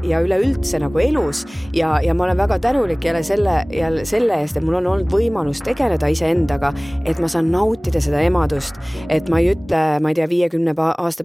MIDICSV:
0, 0, Header, 1, 5, 480
1, 0, Start_track
1, 0, Key_signature, 6, "major"
1, 0, Tempo, 740741
1, 277, Time_signature, 4, 2, 24, 8
1, 6308, End_track
2, 0, Start_track
2, 0, Title_t, "Soft synth lead"
2, 0, Program_c, 0, 80
2, 0, Note_on_c, 0, 66, 105
2, 327, Note_off_c, 0, 66, 0
2, 4836, Note_on_c, 0, 66, 100
2, 5127, Note_off_c, 0, 66, 0
2, 5201, Note_on_c, 0, 63, 94
2, 5275, Note_off_c, 0, 63, 0
2, 5317, Note_on_c, 0, 63, 79
2, 5398, Note_off_c, 0, 63, 0
2, 5798, Note_on_c, 0, 63, 97
2, 6088, Note_off_c, 0, 63, 0
2, 6308, End_track
3, 0, Start_track
3, 0, Title_t, "FM electric piano"
3, 0, Program_c, 1, 5
3, 0, Control_c, 1, 64, 127
3, 0, Note_on_c, 1, 54, 81
3, 0, Note_on_c, 1, 57, 74
3, 0, Note_on_c, 1, 61, 76
3, 0, Note_on_c, 1, 64, 89
3, 228, Note_off_c, 1, 54, 0
3, 232, Note_off_c, 1, 57, 0
3, 234, Note_off_c, 1, 61, 0
3, 238, Note_off_c, 1, 64, 0
3, 269, Note_on_c, 1, 56, 94
3, 276, Note_on_c, 1, 58, 85
3, 282, Note_on_c, 1, 61, 85
3, 287, Control_c, 1, 64, 0
3, 288, Note_on_c, 1, 65, 101
3, 383, Control_c, 1, 64, 127
3, 1907, Note_off_c, 1, 56, 0
3, 1911, Note_off_c, 1, 58, 0
3, 1914, Note_off_c, 1, 61, 0
3, 1917, Note_off_c, 1, 65, 0
3, 1947, Note_on_c, 1, 54, 94
3, 1954, Note_on_c, 1, 58, 89
3, 1960, Note_on_c, 1, 61, 88
3, 1966, Control_c, 1, 64, 0
3, 1967, Note_on_c, 1, 63, 106
3, 2076, Control_c, 1, 64, 127
3, 3107, Note_off_c, 1, 54, 0
3, 3110, Note_off_c, 1, 58, 0
3, 3113, Note_off_c, 1, 61, 0
3, 3116, Note_off_c, 1, 63, 0
3, 3145, Note_on_c, 1, 54, 78
3, 3151, Note_on_c, 1, 57, 73
3, 3157, Note_on_c, 1, 61, 73
3, 3165, Note_on_c, 1, 64, 87
3, 3166, Control_c, 1, 64, 0
3, 3273, Control_c, 1, 64, 127
3, 4065, Note_off_c, 1, 54, 0
3, 4068, Note_off_c, 1, 57, 0
3, 4072, Note_off_c, 1, 61, 0
3, 4075, Note_off_c, 1, 64, 0
3, 4106, Note_on_c, 1, 56, 93
3, 4113, Note_on_c, 1, 58, 83
3, 4118, Note_on_c, 1, 61, 84
3, 4124, Note_on_c, 1, 77, 104
3, 4125, Control_c, 1, 64, 0
3, 4234, Control_c, 1, 64, 127
3, 5746, Note_off_c, 1, 56, 0
3, 5749, Note_off_c, 1, 58, 0
3, 5752, Note_off_c, 1, 61, 0
3, 5755, Note_off_c, 1, 77, 0
3, 5789, Note_on_c, 1, 54, 95
3, 5795, Note_on_c, 1, 58, 87
3, 5801, Note_on_c, 1, 61, 86
3, 5806, Control_c, 1, 64, 0
3, 5808, Note_on_c, 1, 63, 106
3, 5926, Control_c, 1, 64, 127
3, 6308, Note_off_c, 1, 54, 0
3, 6308, Note_off_c, 1, 58, 0
3, 6308, Note_off_c, 1, 61, 0
3, 6308, Note_off_c, 1, 63, 0
3, 6308, End_track
4, 0, Start_track
4, 0, Title_t, "FM bass"
4, 0, Program_c, 2, 39
4, 36, Note_on_c, 2, 38, 90
4, 144, Note_off_c, 2, 38, 0
4, 280, Note_on_c, 2, 30, 104
4, 484, Note_off_c, 2, 30, 0
4, 516, Note_on_c, 2, 37, 100
4, 624, Note_off_c, 2, 37, 0
4, 643, Note_on_c, 2, 37, 83
4, 740, Note_off_c, 2, 37, 0
4, 1238, Note_on_c, 2, 37, 99
4, 1345, Note_off_c, 2, 37, 0
4, 1479, Note_on_c, 2, 37, 90
4, 1585, Note_off_c, 2, 37, 0
4, 1602, Note_on_c, 2, 30, 107
4, 1805, Note_off_c, 2, 30, 0
4, 1843, Note_on_c, 2, 35, 93
4, 2409, Note_off_c, 2, 35, 0
4, 2436, Note_on_c, 2, 30, 103
4, 2544, Note_off_c, 2, 30, 0
4, 2563, Note_on_c, 2, 30, 81
4, 2660, Note_off_c, 2, 30, 0
4, 3282, Note_on_c, 2, 38, 90
4, 3379, Note_off_c, 2, 38, 0
4, 3522, Note_on_c, 2, 33, 92
4, 3725, Note_off_c, 2, 33, 0
4, 3762, Note_on_c, 2, 38, 100
4, 3859, Note_off_c, 2, 38, 0
4, 3876, Note_on_c, 2, 38, 89
4, 3984, Note_off_c, 2, 38, 0
4, 4118, Note_on_c, 2, 30, 104
4, 4323, Note_off_c, 2, 30, 0
4, 4356, Note_on_c, 2, 37, 98
4, 4464, Note_off_c, 2, 37, 0
4, 4482, Note_on_c, 2, 37, 83
4, 4579, Note_off_c, 2, 37, 0
4, 5079, Note_on_c, 2, 37, 101
4, 5185, Note_off_c, 2, 37, 0
4, 5319, Note_on_c, 2, 37, 93
4, 5425, Note_off_c, 2, 37, 0
4, 5443, Note_on_c, 2, 30, 106
4, 5645, Note_off_c, 2, 30, 0
4, 5684, Note_on_c, 2, 35, 94
4, 6250, Note_off_c, 2, 35, 0
4, 6279, Note_on_c, 2, 30, 97
4, 6308, Note_off_c, 2, 30, 0
4, 6308, End_track
5, 0, Start_track
5, 0, Title_t, "Drums"
5, 38, Note_on_c, 9, 42, 92
5, 102, Note_off_c, 9, 42, 0
5, 160, Note_on_c, 9, 69, 64
5, 164, Note_on_c, 9, 42, 69
5, 225, Note_off_c, 9, 69, 0
5, 229, Note_off_c, 9, 42, 0
5, 278, Note_on_c, 9, 42, 88
5, 279, Note_on_c, 9, 36, 127
5, 279, Note_on_c, 9, 69, 57
5, 342, Note_off_c, 9, 42, 0
5, 344, Note_off_c, 9, 36, 0
5, 344, Note_off_c, 9, 69, 0
5, 403, Note_on_c, 9, 69, 45
5, 468, Note_off_c, 9, 69, 0
5, 519, Note_on_c, 9, 42, 92
5, 584, Note_off_c, 9, 42, 0
5, 643, Note_on_c, 9, 69, 73
5, 645, Note_on_c, 9, 42, 66
5, 708, Note_off_c, 9, 69, 0
5, 710, Note_off_c, 9, 42, 0
5, 755, Note_on_c, 9, 69, 67
5, 757, Note_on_c, 9, 39, 127
5, 759, Note_on_c, 9, 42, 89
5, 820, Note_off_c, 9, 69, 0
5, 822, Note_off_c, 9, 39, 0
5, 823, Note_off_c, 9, 42, 0
5, 880, Note_on_c, 9, 42, 52
5, 890, Note_on_c, 9, 69, 48
5, 945, Note_off_c, 9, 42, 0
5, 955, Note_off_c, 9, 69, 0
5, 999, Note_on_c, 9, 36, 67
5, 999, Note_on_c, 9, 42, 99
5, 1064, Note_off_c, 9, 36, 0
5, 1064, Note_off_c, 9, 42, 0
5, 1121, Note_on_c, 9, 69, 71
5, 1122, Note_on_c, 9, 42, 71
5, 1186, Note_off_c, 9, 42, 0
5, 1186, Note_off_c, 9, 69, 0
5, 1238, Note_on_c, 9, 69, 62
5, 1239, Note_on_c, 9, 36, 127
5, 1239, Note_on_c, 9, 42, 88
5, 1303, Note_off_c, 9, 36, 0
5, 1303, Note_off_c, 9, 42, 0
5, 1303, Note_off_c, 9, 69, 0
5, 1364, Note_on_c, 9, 69, 42
5, 1429, Note_off_c, 9, 69, 0
5, 1479, Note_on_c, 9, 36, 115
5, 1480, Note_on_c, 9, 42, 98
5, 1543, Note_off_c, 9, 36, 0
5, 1545, Note_off_c, 9, 42, 0
5, 1602, Note_on_c, 9, 42, 66
5, 1602, Note_on_c, 9, 69, 73
5, 1667, Note_off_c, 9, 42, 0
5, 1667, Note_off_c, 9, 69, 0
5, 1717, Note_on_c, 9, 39, 120
5, 1718, Note_on_c, 9, 42, 92
5, 1782, Note_off_c, 9, 39, 0
5, 1782, Note_off_c, 9, 42, 0
5, 1846, Note_on_c, 9, 69, 46
5, 1910, Note_off_c, 9, 69, 0
5, 1958, Note_on_c, 9, 42, 96
5, 2022, Note_off_c, 9, 42, 0
5, 2085, Note_on_c, 9, 69, 68
5, 2086, Note_on_c, 9, 42, 72
5, 2150, Note_off_c, 9, 69, 0
5, 2151, Note_off_c, 9, 42, 0
5, 2197, Note_on_c, 9, 69, 62
5, 2199, Note_on_c, 9, 36, 127
5, 2199, Note_on_c, 9, 42, 94
5, 2262, Note_off_c, 9, 69, 0
5, 2263, Note_off_c, 9, 36, 0
5, 2264, Note_off_c, 9, 42, 0
5, 2323, Note_on_c, 9, 42, 53
5, 2324, Note_on_c, 9, 69, 43
5, 2388, Note_off_c, 9, 42, 0
5, 2389, Note_off_c, 9, 69, 0
5, 2439, Note_on_c, 9, 42, 85
5, 2504, Note_off_c, 9, 42, 0
5, 2566, Note_on_c, 9, 69, 64
5, 2569, Note_on_c, 9, 42, 60
5, 2631, Note_off_c, 9, 69, 0
5, 2634, Note_off_c, 9, 42, 0
5, 2675, Note_on_c, 9, 69, 60
5, 2680, Note_on_c, 9, 42, 87
5, 2682, Note_on_c, 9, 39, 127
5, 2740, Note_off_c, 9, 69, 0
5, 2745, Note_off_c, 9, 42, 0
5, 2747, Note_off_c, 9, 39, 0
5, 2803, Note_on_c, 9, 69, 45
5, 2804, Note_on_c, 9, 42, 55
5, 2867, Note_off_c, 9, 69, 0
5, 2869, Note_off_c, 9, 42, 0
5, 2916, Note_on_c, 9, 42, 82
5, 2918, Note_on_c, 9, 36, 66
5, 2981, Note_off_c, 9, 42, 0
5, 2983, Note_off_c, 9, 36, 0
5, 3041, Note_on_c, 9, 42, 62
5, 3045, Note_on_c, 9, 69, 70
5, 3106, Note_off_c, 9, 42, 0
5, 3110, Note_off_c, 9, 69, 0
5, 3156, Note_on_c, 9, 42, 81
5, 3156, Note_on_c, 9, 69, 55
5, 3158, Note_on_c, 9, 36, 122
5, 3221, Note_off_c, 9, 42, 0
5, 3221, Note_off_c, 9, 69, 0
5, 3223, Note_off_c, 9, 36, 0
5, 3283, Note_on_c, 9, 69, 47
5, 3348, Note_off_c, 9, 69, 0
5, 3398, Note_on_c, 9, 42, 81
5, 3462, Note_off_c, 9, 42, 0
5, 3528, Note_on_c, 9, 69, 64
5, 3530, Note_on_c, 9, 42, 70
5, 3593, Note_off_c, 9, 69, 0
5, 3594, Note_off_c, 9, 42, 0
5, 3634, Note_on_c, 9, 69, 56
5, 3638, Note_on_c, 9, 39, 113
5, 3639, Note_on_c, 9, 42, 94
5, 3698, Note_off_c, 9, 69, 0
5, 3703, Note_off_c, 9, 39, 0
5, 3704, Note_off_c, 9, 42, 0
5, 3763, Note_on_c, 9, 69, 45
5, 3828, Note_off_c, 9, 69, 0
5, 3878, Note_on_c, 9, 42, 83
5, 3943, Note_off_c, 9, 42, 0
5, 4003, Note_on_c, 9, 69, 64
5, 4004, Note_on_c, 9, 42, 62
5, 4068, Note_off_c, 9, 42, 0
5, 4068, Note_off_c, 9, 69, 0
5, 4118, Note_on_c, 9, 36, 124
5, 4118, Note_on_c, 9, 42, 80
5, 4119, Note_on_c, 9, 69, 63
5, 4183, Note_off_c, 9, 36, 0
5, 4183, Note_off_c, 9, 42, 0
5, 4184, Note_off_c, 9, 69, 0
5, 4245, Note_on_c, 9, 69, 50
5, 4310, Note_off_c, 9, 69, 0
5, 4356, Note_on_c, 9, 42, 90
5, 4421, Note_off_c, 9, 42, 0
5, 4483, Note_on_c, 9, 69, 72
5, 4486, Note_on_c, 9, 42, 67
5, 4548, Note_off_c, 9, 69, 0
5, 4551, Note_off_c, 9, 42, 0
5, 4598, Note_on_c, 9, 42, 96
5, 4599, Note_on_c, 9, 39, 117
5, 4599, Note_on_c, 9, 69, 58
5, 4663, Note_off_c, 9, 42, 0
5, 4664, Note_off_c, 9, 39, 0
5, 4664, Note_off_c, 9, 69, 0
5, 4719, Note_on_c, 9, 42, 59
5, 4723, Note_on_c, 9, 69, 48
5, 4784, Note_off_c, 9, 42, 0
5, 4787, Note_off_c, 9, 69, 0
5, 4839, Note_on_c, 9, 36, 61
5, 4842, Note_on_c, 9, 42, 90
5, 4904, Note_off_c, 9, 36, 0
5, 4907, Note_off_c, 9, 42, 0
5, 4966, Note_on_c, 9, 42, 64
5, 4967, Note_on_c, 9, 69, 67
5, 5031, Note_off_c, 9, 42, 0
5, 5031, Note_off_c, 9, 69, 0
5, 5079, Note_on_c, 9, 36, 116
5, 5081, Note_on_c, 9, 42, 86
5, 5082, Note_on_c, 9, 69, 61
5, 5144, Note_off_c, 9, 36, 0
5, 5146, Note_off_c, 9, 42, 0
5, 5146, Note_off_c, 9, 69, 0
5, 5206, Note_on_c, 9, 69, 47
5, 5271, Note_off_c, 9, 69, 0
5, 5315, Note_on_c, 9, 42, 86
5, 5319, Note_on_c, 9, 36, 110
5, 5379, Note_off_c, 9, 42, 0
5, 5384, Note_off_c, 9, 36, 0
5, 5448, Note_on_c, 9, 69, 68
5, 5449, Note_on_c, 9, 42, 65
5, 5513, Note_off_c, 9, 69, 0
5, 5514, Note_off_c, 9, 42, 0
5, 5555, Note_on_c, 9, 39, 120
5, 5558, Note_on_c, 9, 42, 87
5, 5559, Note_on_c, 9, 69, 53
5, 5619, Note_off_c, 9, 39, 0
5, 5623, Note_off_c, 9, 42, 0
5, 5624, Note_off_c, 9, 69, 0
5, 5679, Note_on_c, 9, 69, 43
5, 5744, Note_off_c, 9, 69, 0
5, 5800, Note_on_c, 9, 42, 86
5, 5864, Note_off_c, 9, 42, 0
5, 5926, Note_on_c, 9, 42, 71
5, 5926, Note_on_c, 9, 69, 66
5, 5990, Note_off_c, 9, 69, 0
5, 5991, Note_off_c, 9, 42, 0
5, 6035, Note_on_c, 9, 42, 88
5, 6039, Note_on_c, 9, 36, 120
5, 6039, Note_on_c, 9, 69, 62
5, 6100, Note_off_c, 9, 42, 0
5, 6103, Note_off_c, 9, 69, 0
5, 6104, Note_off_c, 9, 36, 0
5, 6164, Note_on_c, 9, 69, 46
5, 6229, Note_off_c, 9, 69, 0
5, 6283, Note_on_c, 9, 42, 80
5, 6308, Note_off_c, 9, 42, 0
5, 6308, End_track
0, 0, End_of_file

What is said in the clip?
ja üleüldse nagu elus. ja, ja ma olen väga tänulik jälle selle, jälle selle eest, et mul on olnud võimalus tegeleda iseendaga, et ma saan nautida seda emadust, et ma ei ütle, ma ei tea, viiekümne aasta